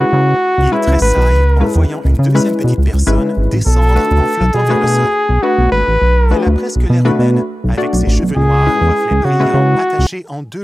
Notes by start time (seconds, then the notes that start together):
Already playing: F#4
0.00 G#3 C#4 E4 B4
0.13 C#3
0.58 C#2
0.72 G#3 C#4 E4 B4
0.87 C#2
1.01 A1 B4
1.17 B1
1.31 C#2
1.60 G#3 C#4 E4 B4
1.76 E2
2.05 C#2
2.19 C#3
2.35 G#3 C#4 E4 B4
2.64 B2
2.78 C#2
2.94 C#2
3.07 G#1 G#3 C#4 E4 B4
3.37 G#1
3.53 A1
3.66 B1 A4
3.95 A3 D4 F#4 B4
4.11 D2
4.41 B1
4.54 B2 G#4
4.70 A3 D4 F#4 B4
4.84 B2
5.29 B1
5.43 A3 D4 F#4 B4
5.58 B1
5.72 G#1 B4
5.88 A1
6.01 B1
6.31 A3 D4 F#4 B4
6.47 D2
6.76 B1
6.90 B2
7.05 A3 D4 F#4 B4
7.19 B2
7.64 B1
7.77 A3 D4 F#4 D5
7.93 B1
8.07 A1
8.23 B1
8.36 C#2 G#4
8.66 G#3 C#4 E4 B4
8.81 E2
9.11 C#2
9.25 C#3 F#4
9.40 G#3 C#4 E4 B4
9.54 C#3
9.99 C#2